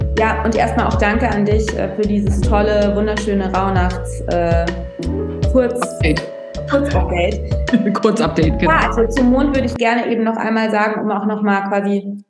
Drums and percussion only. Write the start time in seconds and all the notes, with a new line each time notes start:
0.01 kick
0.17 cross-stick, closed hi-hat
0.55 cross-stick, closed hi-hat
0.79 closed hi-hat
0.91 kick, closed hi-hat
1.32 closed hi-hat
1.51 kick
1.68 cross-stick, closed hi-hat
2.03 closed hi-hat
2.27 kick
2.42 kick, closed hi-hat
2.82 closed hi-hat
3.17 cross-stick, closed hi-hat
3.54 closed hi-hat
3.76 kick
3.90 closed hi-hat
4.31 closed hi-hat
4.51 kick, closed hi-hat
4.67 cross-stick, closed hi-hat
5.03 closed hi-hat
5.43 kick, closed hi-hat
5.83 closed hi-hat
6.01 kick
6.17 cross-stick, closed hi-hat
6.55 closed hi-hat
6.91 kick, closed hi-hat
7.31 closed hi-hat
7.51 kick, closed hi-hat
7.67 cross-stick, closed hi-hat
8.03 closed hi-hat
8.42 kick, closed hi-hat
8.82 closed hi-hat
9.16 cross-stick, closed hi-hat
9.54 closed hi-hat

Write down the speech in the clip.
Ja, und erstmal auch danke an dich äh, für dieses tolle, wunderschöne Rauhnachts äh, Kurz Update. Kurzupdate. Kurzupdate, genau. Ja, also zum Mond würde ich gerne eben noch einmal sagen, um auch nochmal quasi,